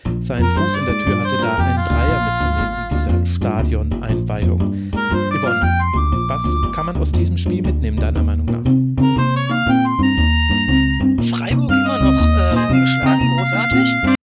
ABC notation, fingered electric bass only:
X:1
M:4/4
L:1/8
Q:"Swing" 1/4=119
K:Bbmix
V:1 name="Fingered electric bass" clef=bass
B,,, F,, G,, A,, G,,2 F,, D,, | B,,, D,, A,,, D,, F,, G,, D,, A,,, | B,,, F,, G,, A,, G,,2 F,, D,, | B,,, D,, A,,, D,, F,, G,, D,, D,, |
E,, B,, C, _D, C,2 B,, G,, | E,, G,, _D,, G,, B,, C, G,, D,, | E,, B,, C, _D, C,2 B,, G,, |]